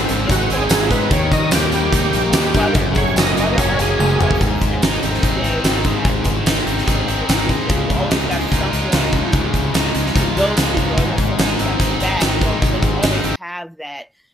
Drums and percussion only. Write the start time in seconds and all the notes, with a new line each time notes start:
0.09 closed hi-hat, tambourine
0.29 kick, closed hi-hat, tambourine
0.50 closed hi-hat
0.69 snare, closed hi-hat, tambourine
0.91 kick, closed hi-hat, tambourine
1.11 kick, closed hi-hat
1.32 kick, closed hi-hat, tambourine
1.51 snare, closed hi-hat, tambourine
1.72 closed hi-hat, tambourine
1.93 kick, closed hi-hat, tambourine
2.13 closed hi-hat
2.33 snare, closed hi-hat, tambourine
2.34 tambourine
2.54 kick, closed hi-hat, tambourine
2.74 kick, closed hi-hat
2.95 kick, closed hi-hat, tambourine
3.16 snare, closed hi-hat, tambourine
3.37 closed hi-hat, tambourine
3.58 kick, closed hi-hat, tambourine
3.79 closed hi-hat, tambourine
4.00 high tom, tambourine
4.21 mid tom, tambourine
4.31 kick
4.41 kick, closed hi-hat
4.61 kick, closed hi-hat
4.82 snare, closed hi-hat, tambourine
5.03 closed hi-hat
5.14 snare
5.23 kick, closed hi-hat
5.44 closed hi-hat
5.64 snare, closed hi-hat, tambourine
5.84 kick, closed hi-hat
6.05 kick, closed hi-hat
6.24 kick, closed hi-hat
6.46 snare, closed hi-hat, tambourine
6.67 closed hi-hat
6.78 snare
6.87 kick, closed hi-hat
7.08 closed hi-hat
7.29 snare, closed hi-hat, tambourine
7.49 kick, closed hi-hat
7.69 kick, closed hi-hat
7.90 kick, closed hi-hat
8.11 snare, closed hi-hat, tambourine
8.31 closed hi-hat
8.52 kick, closed hi-hat
8.73 closed hi-hat
8.92 snare, closed hi-hat, tambourine
9.13 kick, closed hi-hat
9.32 kick, closed hi-hat
9.54 kick, closed hi-hat
9.74 snare, closed hi-hat, tambourine
9.95 closed hi-hat
10.06 snare
10.16 kick, closed hi-hat
10.37 closed hi-hat
10.57 snare, closed hi-hat, tambourine
10.77 kick, closed hi-hat
10.98 kick, closed hi-hat
11.18 kick, closed hi-hat
11.39 snare, closed hi-hat, tambourine
11.59 closed hi-hat
11.80 kick, closed hi-hat
12.00 closed hi-hat
12.20 snare, closed hi-hat, tambourine
12.41 kick, closed hi-hat
12.62 kick, closed hi-hat
12.82 kick, closed hi-hat
13.02 snare, closed hi-hat, tambourine
13.24 closed hi-hat